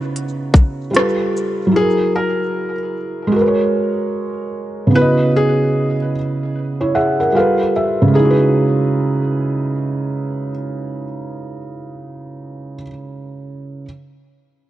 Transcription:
Already playing: C#3 B3 D#4 E4 F#4
0.16 closed hi-hat
0.54 kick, closed hi-hat, shaker
0.91 G3 F4, closed hi-hat
0.96 A4 B4, cross-stick
1.37 shaker
1.67 F#3
1.71 E4
1.76 G#4
1.81 A#4
2.16 A#4
3.27 G#3
3.32 F#4
3.36 A#4
3.41 B4
3.48 C#5
4.87 C#3 B3
4.94 E4 F#4 B4
5.01 D#5
5.36 G#4
6.81 E4 C#5
6.95 G#4 E5 F#5
7.20 A#4 F#5
7.32 G3 F4 F5
7.37 A4 B4
7.76 E5
8.02 C#3
8.08 G#3
8.14 D#4 G#4
8.19 E4
8.25 F#4
8.30 B4

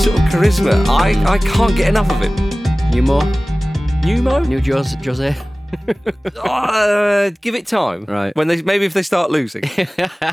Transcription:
0.03 A#3, open hi-hat, shaker
0.17 D#1 D#3, kick
0.30 D#3, open hi-hat, shaker
0.44 F3, kick, open hi-hat, shaker
0.54 G3, open hi-hat
0.58 shaker
0.63 open hi-hat
0.71 G3, kick
0.85 D#1 A#3, open hi-hat, shaker
0.99 D#3, snare, open hi-hat, shaker
1.13 D#3, shaker
1.27 F3, open hi-hat
1.41 G3, open hi-hat, shaker
1.54 D#1 G3, kick, open hi-hat, shaker
1.68 A#3, open hi-hat, shaker
1.82 D#3
1.95 D#3, snare, open hi-hat, shaker
2.10 F3, snare, shaker
2.23 G3, open hi-hat, shaker
2.37 D#1 G3, kick, open hi-hat
2.51 A#3, open hi-hat, shaker
2.65 D#3, kick, open hi-hat, shaker
2.78 A#1 D#3, shaker
2.92 F3, kick
3.06 G3, open hi-hat, shaker
3.20 G3, snare, open hi-hat, shaker
3.34 A#3, shaker
3.47 G1 D#3, open hi-hat
3.61 D#3, open hi-hat, shaker
3.75 C2 D3, kick, open hi-hat, shaker
3.88 D#3, open hi-hat, shaker
4.03 D#3
4.16 G3, open hi-hat, shaker
4.30 C3, snare, shaker
4.44 C3, open hi-hat, shaker
4.57 C2 D3, kick
4.71 D#3, open hi-hat, shaker
4.85 D#3, kick, open hi-hat, shaker
4.99 G3, shaker
5.13 C3, kick
5.26 C2 C3, open hi-hat, shaker
5.40 D3, snare, open hi-hat, shaker
5.54 D#3, shaker
5.67 D#3, open hi-hat
5.72 open hi-hat
5.77 open hi-hat
5.81 G3, open hi-hat, shaker
5.86 open hi-hat
5.90 open hi-hat
5.95 C2 C3, kick, open hi-hat, shaker
6.08 C3, open hi-hat, shaker
6.23 D3
6.36 D#3, snare, open hi-hat, shaker
6.50 D#3, snare, shaker
6.64 G3, open hi-hat, shaker
6.76 C2 C3, kick, open hi-hat
6.91 C3, open hi-hat, shaker
7.05 D3, kick, open hi-hat, shaker
7.19 D#3, shaker
7.32 D#3, kick
7.46 G3, open hi-hat, shaker
7.60 G1 C3, snare, open hi-hat
7.74 C3
7.88 A#1 D3, open hi-hat
7.90 open hi-hat
7.93 open hi-hat
7.95 open hi-hat
7.97 open hi-hat
7.99 G1 D#3, open hi-hat, shaker

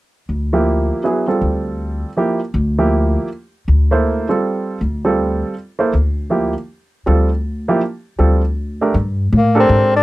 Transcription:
0.29 D2
0.53 F3 A#3 E4 G4
1.04 F#3 B3 E4 G#4
1.27 G3 C4 F4 A4
1.41 D2
2.17 F3 A#3 E4 G4
2.54 D2
2.78 F3 A#3 E4 G4
3.68 D2
3.91 A#3 E4 A4 C5
4.29 G3 C4 F4 A4
4.81 D2
5.05 G3 C4 F4 A4
5.79 A#3 E4 A4 C5
5.93 D2
6.30 F3 A#3 E4 G4
7.06 D2 G3 C4 F4 A4
7.68 F3 A#3 E4 G4
8.19 D2 G3 C4 F4 A4
8.81 A3 D4 G4 A#4
8.94 G2
9.33 A2
9.37 A#3
9.55 D4 G4 A4 A#4
9.60 C4
9.69 G#2
9.96 D4

